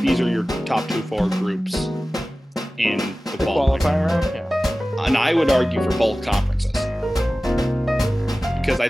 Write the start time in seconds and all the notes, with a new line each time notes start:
0.06 F3 F#3 A#3 C#4 D#4 F4, brush sweep, snare
0.49 D#3 F#3 A#3 C#4 D#4 G#4, snare
0.76 snare
0.90 brush sweep, snare
1.18 F#3
1.31 snare
1.73 D#3 G#3 A#3 B3 D#4 F#4, brush sweep, snare
2.14 C#3, snare
2.56 brush sweep, snare
2.85 G#3 B3 C#4 D#4 F4
2.98 snare
3.26 snare
3.39 D#2 F#3 G#3 C#4 F4, brush sweep, kick, snare
3.67 kick
3.80 F2, kick, snare, hi-hat pedal
3.85 D#5
4.08 C5, snare
4.21 F#2, brush sweep, kick, snare
4.26 C#5
4.51 D#5
4.63 G#2 C#5, kick, snare, hi-hat pedal
4.80 B4
4.93 A#4
5.06 A#2 G#4, brush sweep, kick, snare
5.37 C5
5.48 F2 D#5, kick, snare, hi-hat pedal
5.76 G3 B3 C#4 F#4 C#5
5.90 C#2, brush sweep, kick, snare
6.32 F#1, kick, snare, hi-hat pedal
6.74 G#1 D#5, brush sweep, kick, snare
7.03 A#4
7.15 A#1, kick, snare, hi-hat pedal
7.19 C5
7.29 G#1
7.43 F1 A#3 C4 D#4 F4, snare
7.58 C2, brush sweep, kick, snare
7.87 D#5
7.99 G#1, kick, snare, hi-hat pedal
8.04 A#4
8.28 snare
8.41 F1 F5, brush sweep, kick, snare
8.70 C5, snare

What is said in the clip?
these are your top two forward groups in the, The qualifying. qualifying round, yeah. and I would argue for both conferences because I